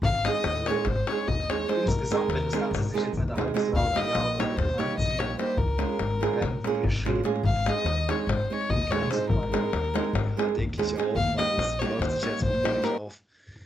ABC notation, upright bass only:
X:1
M:9/8
L:1/8
Q:3/8=97
K:Ab
V:1 name="Upright bass" clef=bass
A,,,2 E,,2 A,,, z E,,3 | A,,,2 E,,2 A,,, z E,,3 | E,,2 B,,,2 E,, z B,,,3 | D,,2 A,,,2 D,, z A,,,3 |
A,,,2 E,,2 A,,, z E,,3 | A,,,2 E,,2 A,,, z E,,3 | E,,2 B,,,2 E,, z B,,,3 |]